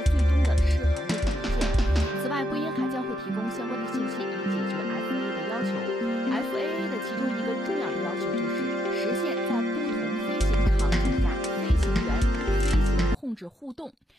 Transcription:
0.00 0.89 F4 medium
0.00 0.83 C5 medium
0.00 3.78 D5 medium
0.06 0.75 D2 loud
0.06 2.13 D3 medium
0.06 kick medium
0.06 closed hi-hat medium
0.19 finger snap soft
0.19 closed hi-hat soft
0.37 3.06 C4 medium
0.37 3.78 G4 medium
0.45 finger snap medium
0.45 closed hi-hat medium
0.58 kick medium
0.58 closed hi-hat medium
0.71 closed hi-hat soft
0.83 0.91 D2 medium
0.96 closed hi-hat medium
1.09 snare medium
1.09 snare loud
1.09 closed hi-hat medium
1.14 closed hi-hat medium
1.18 closed hi-hat soft
1.22 kick medium
1.22 closed hi-hat soft
1.27 snare medium
1.27 closed hi-hat soft
1.31 closed hi-hat soft
1.44 snare medium
1.48 1.88 D1 loud
1.61 snare medium
1.61 closed hi-hat medium
1.74 kick loud
1.74 closed hi-hat soft
1.78 snare medium
1.87 2.03 D2 medium
1.96 snare loud
2.00 closed hi-hat soft
2.13 2.22 G3 medium
2.13 13.15 G3 medium
2.13 closed hi-hat medium
2.18 13.15 F4 medium
2.39 2.47 G4 medium
2.39 7.02 A4 medium
2.52 2.60 A#3 medium
2.52 closed hi-hat soft
2.65 closed hi-hat medium
2.77 2.86 C4 medium
2.95 7.92 A#4 medium
3.03 3.16 G4 medium
3.03 closed hi-hat soft
3.16 13.15 C5 medium
3.16 closed hi-hat medium
3.29 3.38 G3 medium
3.55 3.64 G4 medium
3.68 3.77 A#3 medium
3.68 closed hi-hat medium
3.81 closed hi-hat soft
3.94 4.03 C4 medium
4.20 4.32 G4 medium
4.20 closed hi-hat medium
4.33 closed hi-hat soft
4.46 4.54 G3 medium
4.59 closed hi-hat soft
4.72 4.80 G4 medium
4.72 closed hi-hat medium
4.85 4.93 A#3 medium
5.10 5.19 C4 medium
5.10 closed hi-hat soft
5.23 closed hi-hat medium
5.36 5.49 G4 medium
5.62 5.71 G3 medium
5.75 closed hi-hat medium
5.88 5.97 G4 medium
5.88 closed hi-hat soft
6.01 6.09 A#3 medium
6.27 6.35 C4 medium
6.27 closed hi-hat medium
6.40 closed hi-hat soft
6.53 6.65 G4 loud
6.66 closed hi-hat soft
6.73 12.02 D5 medium
6.78 6.87 G3 medium
6.78 closed hi-hat medium
7.04 7.13 G4 medium
7.17 7.26 A#3 medium
7.17 closed hi-hat soft
7.30 closed hi-hat medium
7.43 7.52 C4 medium
7.69 7.81 G4 medium
7.82 closed hi-hat soft
7.84 closed hi-hat soft
7.87 closed hi-hat soft
7.90 closed hi-hat medium
7.92 8.03 G3 medium
7.92 closed hi-hat medium
8.21 8.29 G4 medium
8.34 8.42 A#3 medium
8.34 closed hi-hat medium
8.47 closed hi-hat soft
8.59 8.68 C4 medium
8.72 closed hi-hat soft
8.85 8.98 G4 medium
8.85 closed hi-hat medium
9.11 9.20 G3 medium
9.24 closed hi-hat soft
9.27 closed hi-hat soft
9.31 closed hi-hat soft
9.34 9.46 G4 medium
9.34 closed hi-hat soft
9.37 closed hi-hat medium
9.40 closed hi-hat soft
9.44 closed hi-hat soft
9.47 9.59 A#3 medium
9.47 closed hi-hat soft
9.76 9.84 D4 medium
9.89 9.97 A3 loud
9.89 closed hi-hat medium
10.02 10.07 C4 medium
10.02 closed hi-hat soft
10.28 10.33 G3 medium
10.40 11.10 G1 loud
10.40 10.49 G3 medium
10.40 closed hi-hat medium
10.54 finger snap medium
10.63 10.75 G4 medium
10.63 13.15 A4 medium
10.63 13.15 A#4 medium
10.63 kick loud
10.63 high tom medium
10.79 10.88 A#3 medium
10.79 closed hi-hat loud
10.92 finger snap medium
10.92 snare loud
11.05 11.14 C4 medium
11.05 closed hi-hat medium
11.05 high tom medium
11.18 11.26 G1 medium
11.18 kick loud
11.31 11.43 G4 loud
11.44 finger snap medium
11.44 closed hi-hat medium
11.57 11.66 G3 medium
11.70 11.84 D2 medium
11.70 kick loud
11.83 11.98 G1 loud
11.83 11.91 G4 medium
11.83 finger snap medium
11.83 closed hi-hat loud
11.96 12.04 A#3 medium
11.96 snare loud
12.08 12.16 G1 medium
12.22 12.30 C4 medium
12.22 kick loud
12.22 closed hi-hat medium
12.35 finger snap medium
12.41 finger snap soft
12.47 13.15 G1 loud
12.47 12.60 G4 loud
12.47 finger snap soft
12.54 finger snap soft
12.60 closed hi-hat soft
12.63 closed hi-hat medium
12.65 closed hi-hat medium
12.68 closed hi-hat medium
12.71 12.82 G3 medium
12.71 finger snap medium
12.71 kick loud
12.71 closed hi-hat medium
12.71 high tom medium
12.86 closed hi-hat medium
12.99 13.08 G4 medium
12.99 snare loud

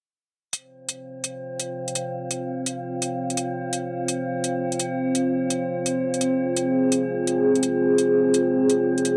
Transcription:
0.53 9.16 C4 medium
0.53 9.16 F4 medium
0.53 6.19 F5 medium
0.53 closed hi-hat medium
0.89 closed hi-hat medium
1.24 closed hi-hat medium
1.60 closed hi-hat medium
1.88 closed hi-hat soft
1.95 closed hi-hat medium
2.31 closed hi-hat medium
2.66 closed hi-hat medium
3.02 closed hi-hat medium
3.30 closed hi-hat soft
3.37 closed hi-hat medium
3.73 closed hi-hat medium
4.08 closed hi-hat medium
4.44 closed hi-hat medium
4.72 closed hi-hat soft
4.79 closed hi-hat medium
5.15 closed hi-hat medium
5.50 closed hi-hat medium
5.86 closed hi-hat medium
6.14 closed hi-hat soft
6.21 9.16 G#4 medium
6.21 closed hi-hat medium
6.57 closed hi-hat medium
6.92 closed hi-hat medium
7.27 closed hi-hat medium
7.56 closed hi-hat soft
7.63 closed hi-hat medium
7.98 closed hi-hat medium
8.34 closed hi-hat medium
8.70 closed hi-hat medium
8.98 closed hi-hat soft
9.05 closed hi-hat medium

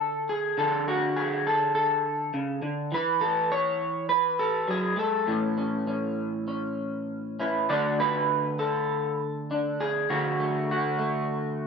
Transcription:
0.00 0.53 D3 medium
0.00 0.57 A4 loud
0.29 1.15 G#4 medium
0.57 2.33 D3 medium
0.57 0.87 A4 medium
0.88 1.46 F#4 medium
1.17 2.05 G#4 medium
1.47 1.74 A4 medium
1.75 2.92 A4 medium
2.34 2.62 C#3 medium
2.62 2.92 D3 medium
2.92 4.67 E3 medium
2.92 3.51 B4 loud
3.21 3.50 A4 medium
3.52 4.09 C#5 loud
4.09 4.98 B4 loud
4.39 4.69 A4 medium
4.68 4.96 F#3 medium
4.68 4.99 G#4 loud
4.96 5.27 G#3 medium
4.96 7.40 A4 medium
5.27 7.66 A2 medium
5.27 7.70 E3 soft
5.27 5.56 C#4 soft
5.58 5.86 C#4 soft
5.87 6.46 C#4 soft
6.48 7.38 C#4 soft
7.40 7.66 C#4 soft
7.40 7.67 E4 soft
7.40 7.67 B4 soft
7.69 10.06 D3 medium
7.69 10.40 A3 soft
7.69 9.50 D4 medium
7.69 8.59 F#4 medium
7.69 8.00 D5 medium
8.00 9.20 B4 loud
8.59 9.79 A4 medium
9.51 10.07 D4 medium
9.80 10.70 G#4 medium
10.10 11.66 D3 medium
10.10 10.69 F#4 medium
10.40 10.98 A3 soft
10.71 11.66 F#4 medium
10.99 11.66 A3 medium

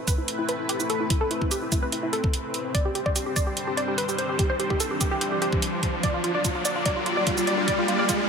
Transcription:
0.00 2.71 A3 medium
0.00 6.00 C4 medium
0.00 2.71 E4 medium
0.00 2.71 B4 medium
0.00 riser medium
0.07 0.16 B4 medium
0.07 kick loud
0.07 closed hi-hat medium
0.07 shaker medium
0.18 0.26 E4 medium
0.28 closed hi-hat medium
0.39 0.47 E4 medium
0.49 0.57 B4 medium
0.49 closed hi-hat medium
0.59 0.67 E4 medium
0.69 0.78 G4 medium
0.69 closed hi-hat medium
0.80 0.88 E4 medium
0.80 shaker soft
0.90 0.98 A4 loud
0.90 closed hi-hat medium
1.00 1.08 E4 medium
1.10 1.19 E4 medium
1.10 kick loud
1.10 closed hi-hat medium
1.21 1.29 A4 medium
1.31 1.39 E4 medium
1.31 closed hi-hat medium
1.42 1.49 E4 medium
1.42 kick medium
1.51 1.60 G4 medium
1.51 closed hi-hat medium
1.51 shaker medium
1.62 1.70 E4 medium
1.72 1.80 E4 medium
1.72 kick loud
1.72 closed hi-hat medium
1.72 shaker medium
1.82 1.90 B4 medium
1.92 2.01 E4 medium
1.92 closed hi-hat medium
2.03 2.11 E4 medium
2.13 2.67 A4 loud
2.13 closed hi-hat medium
2.24 kick loud
2.33 closed hi-hat medium
2.54 closed hi-hat medium
2.75 6.00 G3 medium
2.75 8.29 D4 medium
2.75 6.00 C5 medium
2.75 2.83 D5 loud
2.75 kick loud
2.75 closed hi-hat medium
2.85 2.93 G4 medium
2.95 3.04 G4 medium
2.95 closed hi-hat medium
3.06 3.14 D5 medium
3.06 kick medium
3.16 3.24 G4 medium
3.16 closed hi-hat medium
3.16 shaker medium
3.26 3.34 G4 medium
3.36 3.45 D5 medium
3.36 kick loud
3.36 closed hi-hat medium
3.36 shaker medium
3.47 3.55 G4 medium
3.57 closed hi-hat medium
3.67 3.75 G4 medium
3.77 3.86 D5 medium
3.77 closed hi-hat medium
3.88 3.96 G4 medium
3.98 4.06 B4 medium
3.98 closed hi-hat medium
4.09 4.16 G4 medium
4.09 shaker medium
4.18 4.27 C5 medium
4.18 closed hi-hat medium
4.29 4.37 G4 medium
4.39 4.48 G4 medium
4.39 kick loud
4.39 closed hi-hat medium
4.50 4.58 C5 medium
4.59 4.68 G4 medium
4.59 closed hi-hat medium
4.70 4.78 G4 medium
4.70 kick medium
4.80 4.89 A4 medium
4.80 closed hi-hat medium
4.80 shaker medium
4.91 4.99 G4 medium
5.01 5.09 G4 medium
5.01 kick loud
5.01 closed hi-hat medium
5.01 shaker medium
5.11 5.19 G4 medium
5.21 5.30 G4 medium
5.21 closed hi-hat medium
5.32 5.40 G4 medium
5.42 5.96 G4 medium
5.42 closed hi-hat medium
5.53 kick loud
5.62 closed hi-hat medium
5.83 kick medium
5.83 closed hi-hat soft
6.03 8.29 A#3 medium
6.03 8.29 F4 medium
6.03 8.29 D5 medium
6.03 6.12 D5 medium
6.03 kick loud
6.03 closed hi-hat medium
6.14 6.22 F4 medium
6.24 6.33 F4 medium
6.24 closed hi-hat medium
6.35 6.43 D5 medium
6.44 6.53 F4 medium
6.44 kick loud
6.44 closed hi-hat medium
6.44 shaker medium
6.55 6.63 F4 medium
6.65 6.74 D5 medium
6.65 closed hi-hat medium
6.65 shaker medium
6.76 6.84 F4 medium
6.86 6.94 D5 medium
6.86 kick loud
6.86 closed hi-hat medium
6.96 7.04 F4 medium
7.06 7.15 F4 medium
7.06 closed hi-hat medium
7.17 7.25 D5 medium
7.27 7.35 F4 medium
7.27 kick loud
7.27 closed hi-hat medium
7.37 7.45 F4 medium
7.37 shaker medium
7.47 7.56 D5 medium
7.47 closed hi-hat soft
7.58 7.66 F4 medium
7.68 7.76 D5 medium
7.68 kick loud
7.68 closed hi-hat medium
7.78 7.86 F4 medium
7.88 7.97 F4 medium
7.88 closed hi-hat soft
7.99 8.07 D5 medium
8.09 8.17 F4 medium
8.09 kick loud
8.09 closed hi-hat medium
8.09 shaker medium
8.20 8.28 F4 medium

